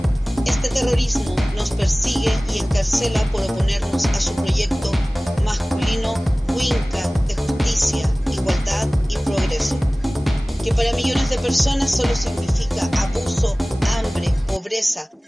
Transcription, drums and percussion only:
0.04 kick, closed hi-hat, shaker
0.15 closed hi-hat, shaker
0.26 open hi-hat
0.37 closed hi-hat, high conga, shaker
0.49 kick, snare, closed hi-hat, shaker
0.60 closed hi-hat, shaker
0.71 open hi-hat
0.82 closed hi-hat, high conga, shaker
0.93 kick, closed hi-hat, shaker
1.04 closed hi-hat, shaker
1.15 open hi-hat, high conga
1.26 closed hi-hat, shaker
1.38 kick, snare, closed hi-hat, shaker
1.49 closed hi-hat, shaker
1.60 open hi-hat
1.71 closed hi-hat, shaker
1.82 kick, closed hi-hat, shaker
1.93 closed hi-hat, shaker
2.04 open hi-hat
2.15 closed hi-hat, high conga, shaker
2.26 kick, snare, closed hi-hat, shaker
2.38 closed hi-hat, shaker
2.49 open hi-hat
2.60 closed hi-hat, shaker
2.71 kick, closed hi-hat, shaker
2.82 closed hi-hat, shaker
2.93 open hi-hat, high conga
3.04 closed hi-hat, shaker
3.15 kick, snare, closed hi-hat, shaker
3.27 closed hi-hat, shaker
3.38 open hi-hat
3.49 closed hi-hat, shaker
3.60 kick, closed hi-hat, shaker
3.71 closed hi-hat, shaker
3.82 open hi-hat
3.93 closed hi-hat, high conga, shaker
4.04 kick, snare, closed hi-hat, shaker
4.15 closed hi-hat, shaker
4.27 open hi-hat
4.38 closed hi-hat, high conga, shaker
4.49 kick, closed hi-hat, shaker
4.60 closed hi-hat, shaker
4.71 open hi-hat, high conga
4.82 closed hi-hat, shaker
4.93 kick, snare, closed hi-hat, shaker
5.04 closed hi-hat, shaker
5.15 open hi-hat
5.27 closed hi-hat, shaker
5.38 kick, closed hi-hat, shaker
5.49 closed hi-hat, shaker
5.60 open hi-hat
5.71 closed hi-hat, high conga, shaker
5.82 kick, snare, closed hi-hat, shaker
5.93 closed hi-hat, shaker
6.04 open hi-hat
6.15 closed hi-hat, shaker
6.26 kick, closed hi-hat, shaker
6.38 closed hi-hat, shaker
6.49 open hi-hat, high conga
6.60 closed hi-hat, shaker
6.71 kick, snare, closed hi-hat, shaker
6.82 closed hi-hat, shaker
6.93 open hi-hat
7.04 closed hi-hat, shaker
7.15 kick, closed hi-hat, shaker
7.26 closed hi-hat, shaker
7.38 open hi-hat
7.49 closed hi-hat, high conga, shaker
7.60 kick, snare, closed hi-hat, shaker
7.71 closed hi-hat, shaker
7.82 open hi-hat
7.93 closed hi-hat, high conga, shaker
8.04 kick, closed hi-hat, shaker
8.15 closed hi-hat, shaker
8.26 open hi-hat, high conga
8.38 closed hi-hat, shaker
8.49 kick, snare, closed hi-hat, shaker
8.60 closed hi-hat, shaker
8.71 open hi-hat
8.82 closed hi-hat, shaker
8.93 kick, closed hi-hat, shaker
9.04 closed hi-hat, shaker
9.15 open hi-hat
9.27 closed hi-hat, high conga, shaker
9.38 kick, snare, closed hi-hat, shaker
9.49 closed hi-hat, shaker
9.60 snare, open hi-hat
9.71 closed hi-hat, high conga, shaker
9.82 kick, closed hi-hat, shaker
9.93 closed hi-hat, shaker
10.04 open hi-hat, high conga
10.15 closed hi-hat, shaker
10.26 kick, snare, closed hi-hat, shaker
10.38 closed hi-hat, shaker
10.49 open hi-hat
10.60 closed hi-hat, shaker
10.71 kick, closed hi-hat, crash, shaker
10.82 closed hi-hat, shaker
10.93 open hi-hat
11.04 closed hi-hat, high conga, shaker
11.15 kick, snare, closed hi-hat, shaker
11.26 closed hi-hat, shaker
11.37 open hi-hat
11.49 closed hi-hat, high conga, shaker
11.60 kick, closed hi-hat, shaker
11.71 closed hi-hat, shaker
11.82 open hi-hat, high conga
11.93 closed hi-hat, shaker
12.04 kick, snare, closed hi-hat, shaker
12.15 closed hi-hat, shaker
12.26 open hi-hat
12.37 closed hi-hat, shaker
12.49 kick, closed hi-hat, shaker
12.60 closed hi-hat, shaker
12.71 open hi-hat
12.82 closed hi-hat, high conga, shaker
12.93 kick, snare, closed hi-hat, shaker
13.04 closed hi-hat, shaker
13.15 open hi-hat
13.26 closed hi-hat, shaker
13.38 kick, closed hi-hat, shaker
13.49 closed hi-hat, shaker
13.60 open hi-hat, high conga
13.71 closed hi-hat, shaker
13.82 kick, snare, closed hi-hat, shaker
13.93 closed hi-hat, shaker
14.04 open hi-hat
14.15 closed hi-hat, shaker
14.26 kick, closed hi-hat, shaker
14.38 closed hi-hat, shaker
14.49 open hi-hat

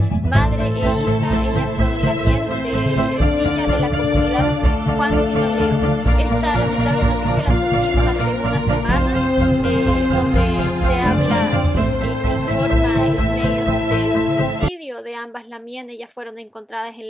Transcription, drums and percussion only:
0.11 taiko high
0.24 taiko low
0.35 taiko
0.83 taiko
0.96 taiko mid
1.20 taiko mid
1.31 taiko
1.55 taiko mid
1.67 taiko mid
1.79 taiko
2.03 taiko mid
2.26 taiko
2.86 taiko mid
2.96 taiko mid
3.20 taiko
3.68 taiko
3.79 taiko mid
4.04 taiko mid
4.14 taiko
4.38 taiko mid
4.50 taiko mid
4.63 taiko
4.86 taiko mid
5.10 taiko
5.71 taiko mid
5.82 taiko mid
6.06 taiko
6.54 taiko
6.66 taiko mid
6.90 taiko mid
7.01 taiko
7.25 taiko mid
7.37 taiko mid
7.47 taiko
7.71 taiko mid
7.95 taiko
8.55 taiko mid
8.66 taiko mid
8.89 taiko
9.37 taiko
9.50 taiko mid
9.74 taiko mid
9.85 taiko
10.10 taiko mid
10.22 taiko mid
10.34 taiko
10.58 taiko mid
10.82 taiko
11.06 taiko high
11.17 taiko mid
11.29 taiko high
11.41 taiko high
11.53 taiko mid
11.65 taiko low
11.76 taiko
12.24 taiko
12.37 taiko mid
12.60 taiko mid
12.72 taiko
12.96 taiko mid
13.08 taiko mid
13.19 taiko
13.43 taiko mid
13.68 taiko
14.27 taiko mid
14.39 taiko mid
14.63 taiko

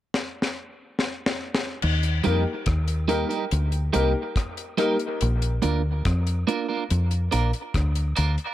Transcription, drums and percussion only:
0.14 snare
0.42 snare
0.99 snare
1.26 snare
1.54 snare
1.82 crash
2.03 closed hi-hat
2.24 closed hi-hat
2.66 kick, cross-stick, closed hi-hat
2.88 closed hi-hat
3.09 closed hi-hat
3.31 closed hi-hat
3.51 closed hi-hat
3.72 closed hi-hat
3.94 closed hi-hat
4.36 kick, cross-stick, closed hi-hat
4.57 closed hi-hat
4.78 cross-stick, closed hi-hat
4.99 closed hi-hat
5.21 closed hi-hat
5.42 closed hi-hat
5.62 closed hi-hat
6.05 kick, cross-stick, closed hi-hat
6.27 closed hi-hat
6.48 closed hi-hat
6.90 closed hi-hat
7.11 closed hi-hat
7.32 closed hi-hat
7.53 closed hi-hat
7.74 kick, cross-stick, closed hi-hat
7.95 closed hi-hat
8.16 closed hi-hat
8.38 closed hi-hat

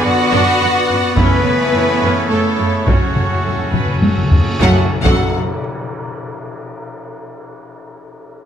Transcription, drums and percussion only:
1.16 taiko
1.45 taiko mid
2.87 taiko
3.16 taiko mid
3.74 taiko low-mid
4.02 taiko high
4.31 taiko low
4.60 taiko, tam-tam
5.05 taiko, tam-tam

